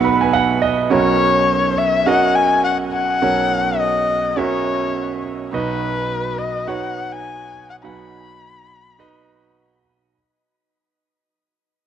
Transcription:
Already playing: B1 B2 B3 D#4 F#4 B4 D#5 E5 F#5
0.05 B5
0.21 G#5
0.33 F#5
0.62 D#5
0.90 B1 B2 C#4 F#4 A#4 C#5
1.78 E5
2.06 C#4 F#4 A#4 D#5 F#5
2.35 G#5
2.64 F#5
2.93 F#5
3.22 B1 B2 C#4 F#4 A#4 C#5
3.79 D#5
4.37 C#4 F#4 A#4 C#5 E5
5.53 B1 B2 D#4 F#4 B4 D#5
6.38 D#5
6.68 D#4 F#4 B4 C#5 F#5
7.13 G#5
7.70 F#5
7.83 B1 B2 D#4 F#4 B4 F#5 B5
8.99 D#4 F#4 B4 D#5

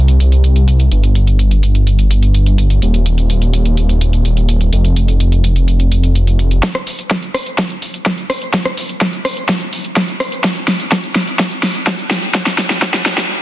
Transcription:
Already playing: C2
0.08 closed hi-hat
0.20 closed hi-hat
0.32 closed hi-hat
0.44 closed hi-hat
0.56 closed hi-hat
0.68 closed hi-hat
0.80 closed hi-hat
0.92 G1, closed hi-hat
1.03 closed hi-hat
1.15 closed hi-hat
1.27 closed hi-hat
1.39 closed hi-hat
1.51 closed hi-hat
1.63 closed hi-hat
1.75 closed hi-hat
1.87 closed hi-hat
1.99 closed hi-hat
2.11 closed hi-hat
2.23 closed hi-hat
2.34 closed hi-hat
2.46 closed hi-hat
2.58 closed hi-hat
2.70 closed hi-hat
2.82 D#1, closed hi-hat
2.94 closed hi-hat
3.06 closed hi-hat
3.18 closed hi-hat
3.30 closed hi-hat
3.42 closed hi-hat
3.54 closed hi-hat
3.65 closed hi-hat
3.77 closed hi-hat
3.89 closed hi-hat
4.01 closed hi-hat
4.13 closed hi-hat
4.25 closed hi-hat
4.37 closed hi-hat
4.49 closed hi-hat
4.61 closed hi-hat
4.73 F1, closed hi-hat
4.85 closed hi-hat
4.96 closed hi-hat
5.08 closed hi-hat
5.20 closed hi-hat
5.32 closed hi-hat
5.44 closed hi-hat
5.56 closed hi-hat
5.68 closed hi-hat
5.80 closed hi-hat
5.92 closed hi-hat
6.04 closed hi-hat
6.15 closed hi-hat
6.27 closed hi-hat
6.39 closed hi-hat
6.51 closed hi-hat
6.63 kick, snare, closed hi-hat, cabasa
6.75 cross-stick, closed hi-hat, cabasa
6.87 open hi-hat, cabasa
6.99 closed hi-hat, cabasa
7.11 kick, snare, closed hi-hat, cabasa
7.23 closed hi-hat, cabasa
7.34 cross-stick, open hi-hat, cabasa
7.46 closed hi-hat, cabasa
7.58 kick, snare, closed hi-hat, cabasa
7.70 closed hi-hat, cabasa
7.82 open hi-hat, cabasa
7.94 closed hi-hat, cabasa
8.06 kick, snare, closed hi-hat, cabasa
8.18 closed hi-hat, cabasa
8.30 cross-stick, open hi-hat, cabasa
8.42 closed hi-hat, cabasa
8.53 kick, snare, closed hi-hat, cabasa
8.65 cross-stick, closed hi-hat, cabasa
8.77 open hi-hat, cabasa
8.89 closed hi-hat, cabasa
9.01 kick, snare, closed hi-hat, cabasa
9.13 closed hi-hat, cabasa
9.25 cross-stick, open hi-hat, cabasa
9.37 closed hi-hat, cabasa
9.49 kick, snare, closed hi-hat, cabasa
9.61 closed hi-hat, cabasa
9.73 open hi-hat, cabasa
9.84 closed hi-hat, cabasa
9.96 kick, snare, open hi-hat, cabasa
10.08 closed hi-hat, cabasa
10.20 cross-stick, open hi-hat, cabasa
10.32 closed hi-hat, cabasa
10.44 kick, snare, closed hi-hat, cabasa
10.56 closed hi-hat, cabasa
10.68 snare, open hi-hat, cabasa
10.80 closed hi-hat, cabasa
10.92 kick, snare, closed hi-hat, cabasa
11.04 closed hi-hat, cabasa
11.15 snare, open hi-hat, cabasa
11.27 closed hi-hat, cabasa
11.39 kick, snare, closed hi-hat, cabasa
11.51 closed hi-hat, cabasa
11.63 snare, open hi-hat, cabasa
11.75 closed hi-hat, cabasa
11.87 kick, snare, closed hi-hat, cabasa
11.99 closed hi-hat, cabasa
12.11 snare, open hi-hat, cabasa
12.23 closed hi-hat, cabasa
12.34 kick, snare, closed hi-hat, cabasa
12.46 snare, closed hi-hat, cabasa
12.58 snare, open hi-hat, cabasa
12.70 snare, cabasa
12.82 kick, snare, closed hi-hat, cabasa
12.94 snare, closed hi-hat, cabasa
13.06 snare, open hi-hat, cabasa
13.18 snare, closed hi-hat, cabasa

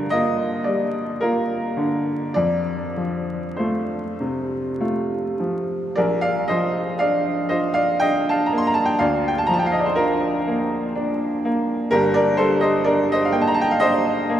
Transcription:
Already playing: G2 D3 A#4
0.10 A#3 F4 D#5
0.64 G3 D5
1.21 A#3 F4 A#4
1.77 D3
2.34 F2 D5
2.97 F3
3.56 A3 F4 C5
4.20 C3
4.80 A3 F4
5.40 F3
5.95 A#1 A#4 D5
6.21 D5 F5
6.48 F3 C5 D#5
6.99 D4 D5 F5
7.49 F4 C5 D#5
7.74 D5 F5
8.00 D4 D#5 G5
8.29 F5 A5
8.46 A#5
8.53 A#3
8.58 C6
8.67 A#5
8.74 A5
8.85 G5
8.99 D2 D5 F5
9.28 G5
9.38 A5
9.47 F3 A#5
9.54 A5
9.59 G5
9.66 F5
9.72 D#5
9.79 D5
9.86 C5
9.96 D4 F4 A#4
10.47 A#3
10.95 D4
11.45 A#3
11.91 G1 G2 G4 A#4
12.14 A#4 D5
12.37 G3 A4 C5
12.61 C5 D#5
12.84 D4 A#4 D5
13.12 C5 D#5
13.25 F5
13.32 A#3 G5
13.41 A5
13.47 A#5
13.54 A5
13.61 G5
13.71 F5
13.80 D4 C5 D#5
14.29 A#3

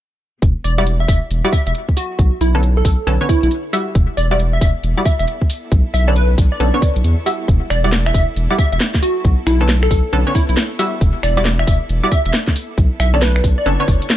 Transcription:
0.42 E1 B3, kick, closed hi-hat
0.64 E1 D5, open hi-hat
0.73 A4
0.78 G3 E4 F#4 D5
0.87 closed hi-hat
1.00 E5
1.08 E1 E5, kick, open hi-hat
1.13 D5
1.30 E1, closed hi-hat
1.45 G3 E4 F#4 D5
1.53 E5, kick, open hi-hat
1.66 E1 E5, closed hi-hat
1.75 closed hi-hat
1.89 kick
1.97 F#4, open hi-hat
2.19 B1, kick, closed hi-hat
2.41 B1 E4, open hi-hat
2.55 D3 B3 C#4 A4
2.63 closed hi-hat
2.77 A4
2.84 B1 C#5, kick, open hi-hat
3.07 B1 D3 B3 C#4 A4, closed hi-hat
3.21 D3 B3 C#4 C#5
3.29 E4, kick, open hi-hat
3.43 B1 E4, closed hi-hat
3.51 closed hi-hat
3.73 G3 E4 F#4 E5, open hi-hat
3.95 E1, kick, closed hi-hat
4.17 E1 D5, open hi-hat
4.31 G3 E4 F#4 D5
4.39 closed hi-hat
4.53 E5
4.61 E1 E5, kick, open hi-hat
4.66 D5
4.83 E1, closed hi-hat
4.97 G3 E4 F#4 D5
5.05 E5, kick, open hi-hat
5.19 E1 E5, closed hi-hat
5.28 closed hi-hat
5.42 kick
5.50 open hi-hat
5.72 B1, kick, closed hi-hat
5.94 B1 E5, open hi-hat
6.08 D3 B3 C#4 A4 D5
6.16 B4, closed hi-hat
6.38 B1 C#6, kick, open hi-hat
6.52 D5
6.60 B1 D3 B3 C#4 A4, closed hi-hat
6.74 D3 B3 C#4 C#5
6.82 kick, open hi-hat
6.96 B1, closed hi-hat
7.04 E2, closed hi-hat
7.26 G3 E4 F#4 E5, open hi-hat
7.48 E1, kick, closed hi-hat
7.70 E1 D5, finger snap, open hi-hat
7.79 D5
7.84 G3 E4 F#4 D5
7.93 snare, closed hi-hat
8.06 E5, finger snap
8.14 E1 E5, kick, open hi-hat
8.36 E1, closed hi-hat
8.50 G3 E4 F#4 D5
8.58 E5, kick, open hi-hat
8.72 E1 E5, closed hi-hat
8.80 snare, closed hi-hat
8.94 kick, snare
9.03 F#4, open hi-hat
9.25 B1, kick, closed hi-hat
9.47 B1 E4, finger snap, open hi-hat
9.61 D3 B3 C#4 A4
9.69 snare, closed hi-hat
9.83 A4, finger snap
9.91 B1 C#5, kick, open hi-hat
10.13 B1 D3 B3 C#4 A4, closed hi-hat
10.27 D3 B3 C#4 C#5
10.35 E4, kick, open hi-hat
10.49 B1 E4, closed hi-hat
10.57 snare, closed hi-hat
10.79 G3 E4 F#4 E5, open hi-hat
11.01 E1, kick, closed hi-hat
11.23 E1 D5, finger snap, open hi-hat
11.37 G3 E4 F#4 D5
11.45 snare, closed hi-hat
11.59 E5, finger snap
11.67 E1 E5, kick, open hi-hat
11.72 D5
11.89 E1, closed hi-hat
12.03 G3 E4 F#4 D5
12.11 E5, kick, open hi-hat
12.25 E1 E5, closed hi-hat
12.34 snare, closed hi-hat
12.48 kick, snare
12.56 open hi-hat
12.78 B1, kick, closed hi-hat
13.00 B1 E5, finger snap, open hi-hat
13.14 D3 B3 C#4 A4 D5
13.22 B4, snare, closed hi-hat
13.36 finger snap
13.44 B1 C#6, kick, open hi-hat
13.58 D5
13.66 F#1 D3 B3 C#4 A4, closed hi-hat
13.80 D3 B3 C#4 C#5
13.88 F#1, kick, open hi-hat
14.02 closed hi-hat
14.10 snare, closed hi-hat

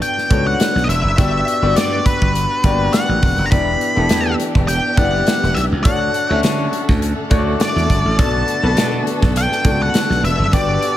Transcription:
Already playing: B3 D4 F#4 A4 D5
0.02 G5, closed hi-hat
0.18 snare
0.30 C#2 B3 D4 F#4 A4 C#5, kick, closed hi-hat
0.47 F#5
0.60 snare, closed hi-hat
0.75 B1, snare
0.84 D#5
0.88 E1 E5, closed hi-hat
1.04 F#1
1.17 G1 B3 D4 F#4 G4 D5 E5, kick, closed hi-hat
1.48 closed hi-hat
1.62 G1 B3 D4 F#4 G4 D5
1.76 G2 D5, snare, closed hi-hat
2.06 B4, kick, closed hi-hat
2.22 G1, kick
2.35 closed hi-hat
2.64 G1 A#3 D4 F#4 G4 D5, kick, closed hi-hat
2.70 B3
2.93 F#5, snare, closed hi-hat
3.09 A1
3.23 E1, kick, open hi-hat
3.38 F#1
3.46 A#5
3.51 E1 E3 B3 D4 E4 G4 D5 B5, kick, closed hi-hat
3.81 closed hi-hat
3.95 E1 B3 D4 E4 G4 A4
4.09 E2, snare, closed hi-hat
4.40 closed hi-hat
4.55 E1, kick
4.68 G5, closed hi-hat
4.97 F#1 B3 D4 E4 G4 D5 F#5, kick, closed hi-hat
5.27 snare, closed hi-hat
5.43 E1, snare
5.55 B1 E5, snare, closed hi-hat
5.72 C#2
5.84 D2 D3 A3 D4 F#4 A4 C#5 D5 F#5, kick, closed hi-hat
6.14 closed hi-hat
6.30 D2 C#4 D4 F#4 A4 E5
6.43 D3, snare, closed hi-hat
6.73 closed hi-hat
6.89 D2, kick, snare
7.02 closed hi-hat
7.30 D2 A3 D4 F#4 A4 C#5, kick, closed hi-hat
7.38 D5
7.60 D5, snare, closed hi-hat
7.76 E2, snare
7.90 G1, kick, closed hi-hat
8.05 A1
8.18 B1 B3 D4 F#4 A4 D5 A5, kick, closed hi-hat
8.48 closed hi-hat
8.63 B1 B3 D4 F#4 A4 B4
8.77 B2, snare, closed hi-hat
9.07 closed hi-hat
9.22 B1, kick, snare
9.36 G5, closed hi-hat
9.52 snare
9.64 C#2 B3 D4 F#4 A4 D5, kick, closed hi-hat
9.82 F#5
9.94 snare, closed hi-hat
10.10 B1, snare
10.23 E1 E5, closed hi-hat
10.39 F#1
10.53 G1 G3 B3 D4 F#4 G4 D5, kick, closed hi-hat
10.82 closed hi-hat

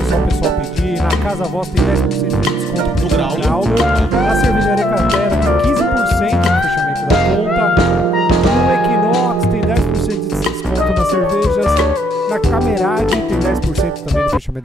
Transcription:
Already playing: D3 E3 G3 A3 D4 F#4 G4 A4 F#5
0.00 B1
0.08 D4 G4 A4, closed hi-hat, shaker
0.30 kick, cross-stick, closed hi-hat, shaker
0.43 D4 G4 A4, closed hi-hat, shaker
0.63 closed hi-hat, shaker
0.76 D2, kick, closed hi-hat, shaker
0.95 closed hi-hat, shaker
1.00 D2
1.10 finger snap, cross-stick, closed hi-hat, shaker
1.29 closed hi-hat, shaker
1.44 closed hi-hat
1.63 closed hi-hat, shaker
1.76 C2 C3 F3 G3 A#3 D4 D#4 F4 D5, kick, closed hi-hat, shaker
1.80 A#4
1.95 closed hi-hat, shaker
2.11 cross-stick, closed hi-hat
2.30 G1, closed hi-hat, shaker
2.43 finger snap, closed hi-hat, shaker
2.47 cross-stick
2.63 closed hi-hat, shaker
2.76 D#4 F4, closed hi-hat, shaker
2.80 A#4
2.97 kick, closed hi-hat, shaker
3.09 D#4 F4 A#4, kick, closed hi-hat, shaker
3.30 closed hi-hat, shaker
3.42 A#1, kick, closed hi-hat, shaker
3.61 closed hi-hat, shaker
3.66 A#1
3.77 D2 F5, finger snap, muted hollow-body jazz guitar stroke, cross-stick, closed hi-hat, shaker
3.95 kick, closed hi-hat, shaker
4.11 G1 C3 G3 C4 F4 A4 A#4 C5 G5, open hi-hat
4.29 closed hi-hat, shaker
4.43 kick, closed hi-hat, shaker
4.61 closed hi-hat, shaker
4.77 E5, cross-stick, closed hi-hat
4.97 A#1, closed hi-hat, shaker
5.09 D2, finger snap, closed hi-hat, shaker
5.14 cross-stick
5.30 D2, closed hi-hat, shaker
5.39 E5, closed hi-hat
5.45 C4 F4 A#4 D5, shaker
5.63 kick, closed hi-hat, shaker
5.76 C4 F4 A#4 F5, closed hi-hat, shaker
5.96 closed hi-hat, shaker
6.09 F2, kick, closed hi-hat, shaker
6.28 closed hi-hat, shaker
6.32 F2
6.43 G5, finger snap, cross-stick, closed hi-hat, shaker
6.62 closed hi-hat, shaker
6.77 closed hi-hat
6.95 closed hi-hat, shaker
7.10 F1 D#3 F3 G3 G#3 D#4 F4 G4 G#4 A#4 D#5 F5, kick, snare, crash
7.45 F5
7.77 F1 F3 D#4 F4 G4 G#4 A#4 D#5, kick, snare
8.13 A#5
8.30 F1 F3 D#4 F4 G4 G#4 A#4 D#5, kick, snare
8.43 F1 F3 D#4 F4 G4 G#4 A#4 D#5 G#5, kick, snare, crash
9.13 snare
9.43 mid tom
9.63 floor tom
9.75 E1 E3 D4 F#4, kick, closed hi-hat, shaker
9.79 G4 A4
9.94 closed hi-hat, shaker
10.10 cross-stick, closed hi-hat
10.29 G1, closed hi-hat, shaker
10.42 B1, finger snap, closed hi-hat, shaker
10.46 cross-stick
10.62 B1, closed hi-hat, shaker
10.75 D4 G4 D#5, closed hi-hat, shaker
10.79 A4
10.96 D5, kick, cross-stick, closed hi-hat, shaker
11.09 D4 G4 C#5, closed hi-hat, shaker
11.13 A4
11.29 closed hi-hat, shaker
11.42 D2 B4, kick, closed hi-hat, shaker
11.62 D5, closed hi-hat, shaker
11.66 D2
11.76 D4 G4 A4 C#5, finger snap, cross-stick, closed hi-hat, shaker
11.95 B4, closed hi-hat, shaker
12.10 open hi-hat
12.29 A4, closed hi-hat, shaker
12.43 E1 E3 D4 G4 B4 F#5, kick, closed hi-hat, shaker
12.61 closed hi-hat, shaker
12.77 F#4, closed hi-hat
12.96 G1 A4, closed hi-hat, shaker
13.08 E4, finger snap, closed hi-hat, shaker
13.13 B1, cross-stick
13.29 B1, closed hi-hat, shaker
13.41 closed hi-hat, shaker
13.45 D4 G4 A4
13.62 kick, cross-stick, closed hi-hat, shaker
13.75 D4 G4, kick, closed hi-hat, shaker
13.80 A4
13.96 closed hi-hat, shaker
14.08 kick, closed hi-hat, shaker
14.12 D2 D5
14.27 closed hi-hat, shaker
14.33 D2 C#5

